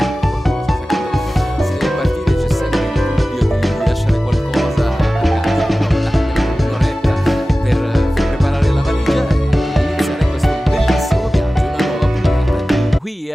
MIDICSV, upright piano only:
0, 0, Header, 1, 2, 480
1, 0, Start_track
1, 0, Tempo, 453515
1, 488, Time_signature, 4, 2, 24, 8
1, 13748, End_track
2, 0, Start_track
2, 0, Title_t, "Upright piano"
2, 0, Program_c, 0, 0
2, 4, Note_on_c, 0, 62, 72
2, 9, Note_on_c, 0, 66, 69
2, 17, Note_on_c, 0, 69, 78
2, 135, Note_off_c, 0, 62, 0
2, 137, Note_off_c, 0, 66, 0
2, 141, Note_off_c, 0, 69, 0
2, 244, Note_on_c, 0, 62, 68
2, 250, Note_on_c, 0, 66, 70
2, 252, Note_on_c, 0, 69, 75
2, 375, Note_off_c, 0, 62, 0
2, 378, Note_off_c, 0, 66, 0
2, 379, Note_off_c, 0, 69, 0
2, 492, Note_on_c, 0, 63, 97
2, 499, Note_on_c, 0, 66, 90
2, 506, Note_on_c, 0, 71, 104
2, 619, Note_off_c, 0, 63, 0
2, 623, Note_off_c, 0, 66, 0
2, 626, Note_off_c, 0, 71, 0
2, 720, Note_on_c, 0, 63, 70
2, 726, Note_on_c, 0, 66, 74
2, 734, Note_on_c, 0, 71, 80
2, 853, Note_off_c, 0, 63, 0
2, 856, Note_off_c, 0, 66, 0
2, 860, Note_off_c, 0, 71, 0
2, 953, Note_on_c, 0, 63, 67
2, 959, Note_on_c, 0, 66, 65
2, 963, Note_on_c, 0, 71, 74
2, 1090, Note_off_c, 0, 63, 0
2, 1093, Note_off_c, 0, 66, 0
2, 1095, Note_off_c, 0, 71, 0
2, 1199, Note_on_c, 0, 63, 87
2, 1199, Note_on_c, 0, 66, 81
2, 1209, Note_on_c, 0, 71, 97
2, 1333, Note_off_c, 0, 63, 0
2, 1333, Note_off_c, 0, 66, 0
2, 1338, Note_off_c, 0, 71, 0
2, 1437, Note_on_c, 0, 63, 67
2, 1442, Note_on_c, 0, 66, 68
2, 1448, Note_on_c, 0, 71, 80
2, 1572, Note_off_c, 0, 63, 0
2, 1574, Note_off_c, 0, 66, 0
2, 1578, Note_off_c, 0, 71, 0
2, 1672, Note_on_c, 0, 63, 99
2, 1682, Note_on_c, 0, 66, 93
2, 1685, Note_on_c, 0, 71, 101
2, 1809, Note_off_c, 0, 63, 0
2, 1815, Note_off_c, 0, 66, 0
2, 1816, Note_off_c, 0, 71, 0
2, 1913, Note_on_c, 0, 66, 65
2, 1914, Note_on_c, 0, 63, 78
2, 1918, Note_on_c, 0, 71, 87
2, 2050, Note_off_c, 0, 66, 0
2, 2051, Note_off_c, 0, 63, 0
2, 2053, Note_off_c, 0, 71, 0
2, 2152, Note_on_c, 0, 63, 73
2, 2160, Note_on_c, 0, 66, 66
2, 2165, Note_on_c, 0, 71, 71
2, 2290, Note_off_c, 0, 63, 0
2, 2294, Note_off_c, 0, 66, 0
2, 2296, Note_off_c, 0, 71, 0
2, 2394, Note_on_c, 0, 64, 104
2, 2401, Note_on_c, 0, 67, 87
2, 2402, Note_on_c, 0, 71, 108
2, 2531, Note_off_c, 0, 64, 0
2, 2534, Note_off_c, 0, 67, 0
2, 2535, Note_off_c, 0, 71, 0
2, 2635, Note_on_c, 0, 64, 76
2, 2643, Note_on_c, 0, 67, 74
2, 2649, Note_on_c, 0, 73, 93
2, 2772, Note_off_c, 0, 64, 0
2, 2775, Note_off_c, 0, 67, 0
2, 2778, Note_off_c, 0, 73, 0
2, 2879, Note_on_c, 0, 67, 67
2, 2882, Note_on_c, 0, 64, 74
2, 2889, Note_on_c, 0, 73, 79
2, 3014, Note_off_c, 0, 67, 0
2, 3015, Note_off_c, 0, 64, 0
2, 3019, Note_off_c, 0, 73, 0
2, 3127, Note_on_c, 0, 64, 90
2, 3130, Note_on_c, 0, 67, 78
2, 3132, Note_on_c, 0, 71, 101
2, 3257, Note_off_c, 0, 64, 0
2, 3259, Note_off_c, 0, 67, 0
2, 3260, Note_off_c, 0, 71, 0
2, 3364, Note_on_c, 0, 64, 66
2, 3369, Note_on_c, 0, 67, 69
2, 3375, Note_on_c, 0, 71, 76
2, 3496, Note_off_c, 0, 64, 0
2, 3498, Note_off_c, 0, 67, 0
2, 3502, Note_off_c, 0, 71, 0
2, 3611, Note_on_c, 0, 64, 94
2, 3616, Note_on_c, 0, 67, 98
2, 3619, Note_on_c, 0, 69, 109
2, 3739, Note_off_c, 0, 64, 0
2, 3742, Note_off_c, 0, 67, 0
2, 3744, Note_off_c, 0, 69, 0
2, 3857, Note_on_c, 0, 64, 78
2, 3858, Note_on_c, 0, 67, 73
2, 3866, Note_on_c, 0, 71, 89
2, 3983, Note_off_c, 0, 64, 0
2, 3983, Note_off_c, 0, 67, 0
2, 3987, Note_off_c, 0, 71, 0
2, 4089, Note_on_c, 0, 64, 76
2, 4096, Note_on_c, 0, 67, 69
2, 4099, Note_on_c, 0, 71, 81
2, 4219, Note_off_c, 0, 64, 0
2, 4222, Note_off_c, 0, 67, 0
2, 4224, Note_off_c, 0, 71, 0
2, 4324, Note_on_c, 0, 64, 106
2, 4332, Note_on_c, 0, 69, 86
2, 4333, Note_on_c, 0, 74, 114
2, 4456, Note_off_c, 0, 64, 0
2, 4460, Note_off_c, 0, 69, 0
2, 4461, Note_off_c, 0, 74, 0
2, 4567, Note_on_c, 0, 64, 75
2, 4569, Note_on_c, 0, 69, 65
2, 4575, Note_on_c, 0, 74, 88
2, 4698, Note_off_c, 0, 64, 0
2, 4699, Note_off_c, 0, 69, 0
2, 4702, Note_off_c, 0, 74, 0
2, 4806, Note_on_c, 0, 64, 90
2, 4815, Note_on_c, 0, 69, 76
2, 4818, Note_on_c, 0, 74, 94
2, 4938, Note_off_c, 0, 64, 0
2, 4942, Note_off_c, 0, 69, 0
2, 4943, Note_off_c, 0, 74, 0
2, 5047, Note_on_c, 0, 64, 107
2, 5051, Note_on_c, 0, 69, 96
2, 5056, Note_on_c, 0, 74, 127
2, 5178, Note_off_c, 0, 64, 0
2, 5180, Note_off_c, 0, 69, 0
2, 5182, Note_off_c, 0, 74, 0
2, 5289, Note_on_c, 0, 64, 64
2, 5294, Note_on_c, 0, 69, 65
2, 5302, Note_on_c, 0, 73, 78
2, 5419, Note_off_c, 0, 64, 0
2, 5422, Note_off_c, 0, 69, 0
2, 5426, Note_off_c, 0, 73, 0
2, 5514, Note_on_c, 0, 64, 102
2, 5523, Note_on_c, 0, 69, 92
2, 5523, Note_on_c, 0, 73, 113
2, 5652, Note_off_c, 0, 64, 0
2, 5656, Note_off_c, 0, 69, 0
2, 5656, Note_off_c, 0, 73, 0
2, 5758, Note_on_c, 0, 64, 77
2, 5764, Note_on_c, 0, 69, 73
2, 5770, Note_on_c, 0, 73, 85
2, 5894, Note_off_c, 0, 64, 0
2, 5897, Note_off_c, 0, 69, 0
2, 5900, Note_off_c, 0, 73, 0
2, 6002, Note_on_c, 0, 64, 76
2, 6004, Note_on_c, 0, 69, 67
2, 6009, Note_on_c, 0, 73, 84
2, 6136, Note_off_c, 0, 64, 0
2, 6137, Note_off_c, 0, 69, 0
2, 6140, Note_off_c, 0, 73, 0
2, 6252, Note_on_c, 0, 61, 106
2, 6252, Note_on_c, 0, 64, 89
2, 6256, Note_on_c, 0, 69, 89
2, 6263, Note_on_c, 0, 73, 110
2, 6381, Note_off_c, 0, 61, 0
2, 6381, Note_off_c, 0, 64, 0
2, 6383, Note_off_c, 0, 69, 0
2, 6386, Note_off_c, 0, 73, 0
2, 6494, Note_on_c, 0, 61, 111
2, 6498, Note_on_c, 0, 64, 109
2, 6505, Note_on_c, 0, 69, 102
2, 6505, Note_on_c, 0, 76, 124
2, 6622, Note_off_c, 0, 61, 0
2, 6624, Note_off_c, 0, 64, 0
2, 6627, Note_off_c, 0, 69, 0
2, 6627, Note_off_c, 0, 76, 0
2, 6728, Note_on_c, 0, 61, 80
2, 6736, Note_on_c, 0, 69, 82
2, 6738, Note_on_c, 0, 64, 72
2, 6742, Note_on_c, 0, 73, 105
2, 6859, Note_off_c, 0, 61, 0
2, 6863, Note_off_c, 0, 69, 0
2, 6864, Note_off_c, 0, 64, 0
2, 6866, Note_off_c, 0, 73, 0
2, 6977, Note_on_c, 0, 69, 82
2, 6978, Note_on_c, 0, 61, 81
2, 6980, Note_on_c, 0, 64, 73
2, 6983, Note_on_c, 0, 73, 97
2, 7103, Note_off_c, 0, 69, 0
2, 7104, Note_off_c, 0, 61, 0
2, 7105, Note_off_c, 0, 64, 0
2, 7107, Note_off_c, 0, 73, 0
2, 7213, Note_on_c, 0, 61, 83
2, 7218, Note_on_c, 0, 64, 81
2, 7218, Note_on_c, 0, 69, 80
2, 7221, Note_on_c, 0, 73, 88
2, 7342, Note_off_c, 0, 61, 0
2, 7344, Note_off_c, 0, 64, 0
2, 7344, Note_off_c, 0, 69, 0
2, 7346, Note_off_c, 0, 73, 0
2, 7440, Note_on_c, 0, 61, 88
2, 7444, Note_on_c, 0, 64, 86
2, 7449, Note_on_c, 0, 69, 83
2, 7451, Note_on_c, 0, 73, 105
2, 7575, Note_off_c, 0, 61, 0
2, 7577, Note_off_c, 0, 64, 0
2, 7580, Note_off_c, 0, 69, 0
2, 7581, Note_off_c, 0, 73, 0
2, 7683, Note_on_c, 0, 61, 127
2, 7684, Note_on_c, 0, 64, 101
2, 7691, Note_on_c, 0, 69, 104
2, 7692, Note_on_c, 0, 73, 127
2, 7817, Note_off_c, 0, 61, 0
2, 7817, Note_off_c, 0, 64, 0
2, 7821, Note_off_c, 0, 69, 0
2, 7821, Note_off_c, 0, 73, 0
2, 7936, Note_on_c, 0, 61, 80
2, 7937, Note_on_c, 0, 64, 79
2, 7940, Note_on_c, 0, 69, 84
2, 7945, Note_on_c, 0, 73, 102
2, 8063, Note_off_c, 0, 61, 0
2, 8064, Note_off_c, 0, 64, 0
2, 8065, Note_off_c, 0, 69, 0
2, 8068, Note_off_c, 0, 73, 0
2, 8166, Note_on_c, 0, 61, 125
2, 8170, Note_on_c, 0, 64, 120
2, 8173, Note_on_c, 0, 69, 115
2, 8178, Note_on_c, 0, 73, 127
2, 8298, Note_off_c, 0, 61, 0
2, 8300, Note_off_c, 0, 64, 0
2, 8302, Note_off_c, 0, 69, 0
2, 8304, Note_off_c, 0, 73, 0
2, 8399, Note_on_c, 0, 61, 125
2, 8407, Note_on_c, 0, 64, 102
2, 8409, Note_on_c, 0, 69, 110
2, 8414, Note_on_c, 0, 71, 124
2, 8535, Note_off_c, 0, 61, 0
2, 8539, Note_off_c, 0, 64, 0
2, 8539, Note_off_c, 0, 69, 0
2, 8542, Note_off_c, 0, 71, 0
2, 8635, Note_on_c, 0, 61, 84
2, 8640, Note_on_c, 0, 64, 85
2, 8644, Note_on_c, 0, 69, 81
2, 8645, Note_on_c, 0, 71, 92
2, 8772, Note_off_c, 0, 61, 0
2, 8775, Note_off_c, 0, 64, 0
2, 8777, Note_off_c, 0, 69, 0
2, 8777, Note_off_c, 0, 71, 0
2, 8879, Note_on_c, 0, 61, 90
2, 8885, Note_on_c, 0, 69, 70
2, 8888, Note_on_c, 0, 64, 73
2, 8890, Note_on_c, 0, 73, 91
2, 9014, Note_off_c, 0, 61, 0
2, 9017, Note_off_c, 0, 69, 0
2, 9019, Note_off_c, 0, 64, 0
2, 9020, Note_off_c, 0, 73, 0
2, 9126, Note_on_c, 0, 61, 77
2, 9130, Note_on_c, 0, 64, 83
2, 9136, Note_on_c, 0, 69, 78
2, 9136, Note_on_c, 0, 71, 91
2, 9258, Note_off_c, 0, 61, 0
2, 9260, Note_off_c, 0, 64, 0
2, 9263, Note_off_c, 0, 69, 0
2, 9263, Note_off_c, 0, 71, 0
2, 9368, Note_on_c, 0, 61, 86
2, 9375, Note_on_c, 0, 64, 80
2, 9378, Note_on_c, 0, 69, 80
2, 9379, Note_on_c, 0, 71, 95
2, 9499, Note_off_c, 0, 61, 0
2, 9502, Note_off_c, 0, 64, 0
2, 9503, Note_off_c, 0, 69, 0
2, 9504, Note_off_c, 0, 71, 0
2, 9612, Note_on_c, 0, 61, 108
2, 9617, Note_on_c, 0, 64, 102
2, 9618, Note_on_c, 0, 69, 101
2, 9621, Note_on_c, 0, 73, 127
2, 9741, Note_off_c, 0, 61, 0
2, 9743, Note_off_c, 0, 64, 0
2, 9743, Note_off_c, 0, 69, 0
2, 9745, Note_off_c, 0, 73, 0
2, 9842, Note_on_c, 0, 64, 78
2, 9844, Note_on_c, 0, 61, 93
2, 9849, Note_on_c, 0, 69, 82
2, 9853, Note_on_c, 0, 73, 94
2, 9976, Note_off_c, 0, 61, 0
2, 9976, Note_off_c, 0, 64, 0
2, 9979, Note_off_c, 0, 69, 0
2, 9981, Note_off_c, 0, 73, 0
2, 10087, Note_on_c, 0, 62, 124
2, 10090, Note_on_c, 0, 66, 118
2, 10092, Note_on_c, 0, 69, 101
2, 10096, Note_on_c, 0, 74, 127
2, 10217, Note_off_c, 0, 62, 0
2, 10219, Note_off_c, 0, 66, 0
2, 10220, Note_off_c, 0, 69, 0
2, 10222, Note_off_c, 0, 74, 0
2, 10323, Note_on_c, 0, 62, 72
2, 10328, Note_on_c, 0, 66, 68
2, 10329, Note_on_c, 0, 69, 70
2, 10330, Note_on_c, 0, 74, 97
2, 10455, Note_off_c, 0, 62, 0
2, 10458, Note_off_c, 0, 66, 0
2, 10458, Note_off_c, 0, 69, 0
2, 10459, Note_off_c, 0, 74, 0
2, 10564, Note_on_c, 0, 62, 72
2, 10564, Note_on_c, 0, 66, 71
2, 10568, Note_on_c, 0, 69, 66
2, 10569, Note_on_c, 0, 74, 82
2, 10696, Note_off_c, 0, 62, 0
2, 10696, Note_off_c, 0, 66, 0
2, 10698, Note_off_c, 0, 69, 0
2, 10698, Note_off_c, 0, 74, 0
2, 10802, Note_on_c, 0, 62, 73
2, 10803, Note_on_c, 0, 66, 64
2, 10810, Note_on_c, 0, 69, 68
2, 10810, Note_on_c, 0, 73, 83
2, 10935, Note_off_c, 0, 62, 0
2, 10935, Note_off_c, 0, 66, 0
2, 10938, Note_off_c, 0, 69, 0
2, 10939, Note_off_c, 0, 73, 0
2, 11035, Note_on_c, 0, 62, 92
2, 11042, Note_on_c, 0, 69, 88
2, 11043, Note_on_c, 0, 74, 105
2, 11045, Note_on_c, 0, 66, 89
2, 11171, Note_off_c, 0, 62, 0
2, 11174, Note_off_c, 0, 69, 0
2, 11175, Note_off_c, 0, 74, 0
2, 11176, Note_off_c, 0, 66, 0
2, 11285, Note_on_c, 0, 66, 74
2, 11287, Note_on_c, 0, 62, 82
2, 11294, Note_on_c, 0, 74, 82
2, 11295, Note_on_c, 0, 69, 75
2, 11416, Note_off_c, 0, 66, 0
2, 11417, Note_off_c, 0, 62, 0
2, 11420, Note_off_c, 0, 74, 0
2, 11421, Note_off_c, 0, 69, 0
2, 11525, Note_on_c, 0, 62, 75
2, 11526, Note_on_c, 0, 66, 69
2, 11531, Note_on_c, 0, 69, 71
2, 11533, Note_on_c, 0, 76, 88
2, 11656, Note_off_c, 0, 62, 0
2, 11656, Note_off_c, 0, 66, 0
2, 11658, Note_off_c, 0, 69, 0
2, 11660, Note_off_c, 0, 76, 0
2, 11754, Note_on_c, 0, 62, 78
2, 11761, Note_on_c, 0, 66, 75
2, 11765, Note_on_c, 0, 69, 64
2, 11765, Note_on_c, 0, 71, 85
2, 11890, Note_off_c, 0, 62, 0
2, 11893, Note_off_c, 0, 66, 0
2, 11895, Note_off_c, 0, 69, 0
2, 11895, Note_off_c, 0, 71, 0
2, 11989, Note_on_c, 0, 62, 93
2, 11995, Note_on_c, 0, 66, 94
2, 11996, Note_on_c, 0, 71, 91
2, 12001, Note_on_c, 0, 74, 107
2, 12127, Note_off_c, 0, 62, 0
2, 12130, Note_off_c, 0, 66, 0
2, 12131, Note_off_c, 0, 71, 0
2, 12133, Note_off_c, 0, 74, 0
2, 12231, Note_on_c, 0, 62, 75
2, 12237, Note_on_c, 0, 66, 67
2, 12244, Note_on_c, 0, 71, 71
2, 12244, Note_on_c, 0, 74, 94
2, 12368, Note_off_c, 0, 62, 0
2, 12371, Note_off_c, 0, 66, 0
2, 12374, Note_off_c, 0, 71, 0
2, 12374, Note_off_c, 0, 74, 0
2, 12475, Note_on_c, 0, 62, 86
2, 12479, Note_on_c, 0, 66, 64
2, 12483, Note_on_c, 0, 71, 77
2, 12491, Note_on_c, 0, 74, 85
2, 12609, Note_off_c, 0, 62, 0
2, 12612, Note_off_c, 0, 66, 0
2, 12613, Note_off_c, 0, 71, 0
2, 12617, Note_off_c, 0, 74, 0
2, 12722, Note_on_c, 0, 62, 78
2, 12724, Note_on_c, 0, 66, 69
2, 12727, Note_on_c, 0, 71, 67
2, 12729, Note_on_c, 0, 74, 75
2, 12853, Note_off_c, 0, 62, 0
2, 12854, Note_off_c, 0, 66, 0
2, 12855, Note_off_c, 0, 71, 0
2, 12856, Note_off_c, 0, 74, 0
2, 12952, Note_on_c, 0, 62, 109
2, 12962, Note_on_c, 0, 71, 100
2, 12964, Note_on_c, 0, 66, 110
2, 12965, Note_on_c, 0, 76, 113
2, 13088, Note_off_c, 0, 62, 0
2, 13092, Note_off_c, 0, 71, 0
2, 13093, Note_off_c, 0, 66, 0
2, 13094, Note_off_c, 0, 76, 0
2, 13194, Note_on_c, 0, 62, 92
2, 13197, Note_on_c, 0, 66, 84
2, 13203, Note_on_c, 0, 83, 78
2, 13204, Note_on_c, 0, 71, 87
2, 13207, Note_on_c, 0, 74, 111
2, 13328, Note_off_c, 0, 62, 0
2, 13330, Note_off_c, 0, 66, 0
2, 13333, Note_off_c, 0, 71, 0
2, 13335, Note_off_c, 0, 74, 0
2, 13427, Note_off_c, 0, 83, 0
2, 13432, Note_on_c, 0, 62, 97
2, 13438, Note_on_c, 0, 66, 85
2, 13445, Note_on_c, 0, 71, 94
2, 13445, Note_on_c, 0, 74, 105
2, 13445, Note_on_c, 0, 76, 79
2, 13567, Note_off_c, 0, 62, 0
2, 13570, Note_off_c, 0, 66, 0
2, 13573, Note_off_c, 0, 71, 0
2, 13573, Note_off_c, 0, 74, 0
2, 13673, Note_off_c, 0, 76, 0
2, 13673, Note_on_c, 0, 62, 96
2, 13677, Note_on_c, 0, 66, 76
2, 13681, Note_on_c, 0, 71, 83
2, 13689, Note_on_c, 0, 76, 101
2, 13748, Note_off_c, 0, 62, 0
2, 13748, Note_off_c, 0, 66, 0
2, 13748, Note_off_c, 0, 71, 0
2, 13748, Note_off_c, 0, 76, 0
2, 13748, End_track
0, 0, End_of_file